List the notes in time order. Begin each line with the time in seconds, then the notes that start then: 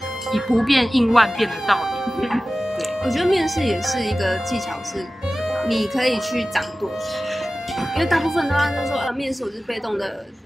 Already playing: C2 G2 C3 C5 C6
0.26 G2, tabla na
0.54 tabla ke
0.81 tabla tin, tabla ge
0.86 C3
1.08 F5, tabla na
1.22 F4, tabla ke
1.35 G#5, tabla te
1.44 C3
1.48 G#4 G5
1.64 G4, tabla te
1.92 tabla na
2.00 C2
2.19 tabla ke
2.46 D#5, tabla tin
2.58 G2
2.74 tabla na
3.01 F5, tabla na, tabla ge
3.16 C3
3.29 G5, tabla te
3.57 F5, tabla tin, tabla ge
3.76 C3
3.84 G5, tabla na
4.05 G5
4.11 G2 F5, tabla tin, tabla ge
4.40 tabla na
4.67 C3, tabla te
4.82 tabla te
4.96 tabla ke
5.09 tabla te
5.23 D#5, tabla tin, tabla ge
5.27 C3
5.50 tabla na
5.73 C#5
5.77 tabla te
5.84 C2
6.01 D#5
6.05 tabla te
6.32 tabla te
6.39 G2
6.46 tabla te
6.60 tabla ke
6.74 tabla te
6.87 D#5, tabla tin
6.96 C3
7.14 tabla na
7.41 F5, tabla te
7.53 C3, tabla te
7.69 G5, tabla ke
7.81 tabla te
7.96 F5, tabla na, tabla ge
8.11 C2
8.24 G5, tabla te
8.50 F5, tabla tin, tabla ge
8.68 G2
8.77 tabla na
9.04 tabla na